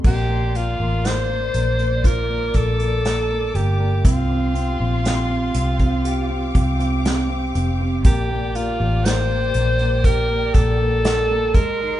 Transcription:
0.04 A#1 A#3 G4 D5 C6, kick, crash
0.29 A#3
0.55 A#3 F4, closed hi-hat
0.80 A1 A#3
1.04 A#3 C5, snare, closed hi-hat
1.29 A#3
1.54 A#1 A#3, closed hi-hat
1.79 A#3, closed hi-hat
2.04 F4 A#4 D6, kick, closed hi-hat
2.30 A#3
2.54 A#1 A#3 A4, kick, closed hi-hat
2.80 A#3, closed hi-hat
3.04 A#3, snare, closed hi-hat
3.30 A#3
3.54 G1 A#3 G4, closed hi-hat
3.80 A#3
4.05 C2 C4 F4 G4 F5 C6, kick, closed hi-hat
4.30 C4
4.55 C4, closed hi-hat
4.79 A#1 C4
5.04 C4, snare, closed hi-hat
5.30 C4
5.54 C2 C4, closed hi-hat
5.79 C4, kick, closed hi-hat
6.05 G4 D6, closed hi-hat
6.30 C4
6.55 C2 C4, kick, closed hi-hat
6.79 C4, closed hi-hat
7.05 C4, snare, closed hi-hat
7.30 C4
7.55 F1 C4, closed hi-hat
7.80 C4
8.05 A#1 A#3 G4 D5 G5, kick, closed hi-hat
8.30 A#3
8.55 A#3 F4, closed hi-hat
8.80 A1 A#3
9.05 A#3 C5, snare, closed hi-hat
9.31 A#3
9.54 A#1 A#3, closed hi-hat
9.79 A#3, closed hi-hat
10.04 G4 A#4, kick, closed hi-hat
10.31 A#3
10.54 A#1 A#3 A4, kick, closed hi-hat
10.81 A#3
11.05 A#3, snare, closed hi-hat
11.31 A#3
11.54 G#1 G#3 G#4 A#4 D#5 C6, kick, closed hi-hat
11.81 D#4

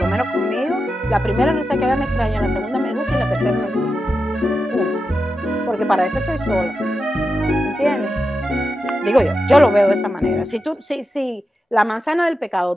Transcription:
0.00 F#2 C#4 E5
0.33 A#3 C#4 E4 F#4
0.53 B3 D5
0.64 A#3 C#4 E4 F#4 G5
0.69 C#4 F#5
0.87 F#3 B4
1.03 B1
1.36 A3 B3 D4 F#4
1.71 A1 F#3 A3 B3 D4 F#4 B4
1.90 F#1 A3 C#5
2.07 F#1
2.34 C#4 E5
2.40 A3 C#4 E4 F#4 F#5
2.67 C#4 E5
2.73 A3 C#4 E4 F#4 E5
2.93 A3 C#5
3.07 B1 B3 D5
3.33 C#4 E5
3.39 A3 B3 D4 F#4 D5
3.65 A3 C#5
3.73 D3 A3 B3 D4 F#4 G#4
3.91 F#3 A4
4.07 D2
4.34 A3 C#5
4.41 A3 C#4 D4 F#4 D5
4.68 A3 C#5
4.73 A3 C#4 D4 F#4 C#5
4.93 F#3 A4
5.09 E2 G#3 B4
5.36 A3 C#5
5.43 G#3 B3 D4 E4 G#4 B4
5.69 F#3 A4
5.78 G#3 B3 D4 E4 G#4 B4
5.95 A3 C#5
6.13 A1
6.38 C#4 E5
6.46 A3 C#4 E4 G#4 F#5
6.72 C#4 E5
6.80 A3 C#4 E4 G#4 C#5
6.99 C4 D#5
7.15 G#1
7.40 D#4 F#5
7.48 C4 D#4 F#4 G#4 G#5
7.73 D#4 F#5
7.81 G#3 C4 D#4 F#4 G#4 C5
7.99 G#3 C#5
8.16 C#2
8.41 C#4 F5
8.48 B3 C#4 F4 G#4 F#5
8.76 C#4 F5
8.82 B3 C#4 F4 G#4 F5
9.00 F4 G#5
9.17 F#2 C#4 F#5
9.24 C#4 E5
9.32 C#4 F#5
9.51 A3 C#4 E4 F#4
9.87 A3 C#4 E4 F#4
10.21 F#1 A3 C#4 E4 F#4 F#5

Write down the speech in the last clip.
lo menos conmigo, la primera resequedad me extraña, la segunda me gusta y la tercera no existe. Punto. Porque para eso estoy sola. ¿Entiendes? Digo yo, yo lo veo de esa manera. Si tú, si, si la manzana del pecado,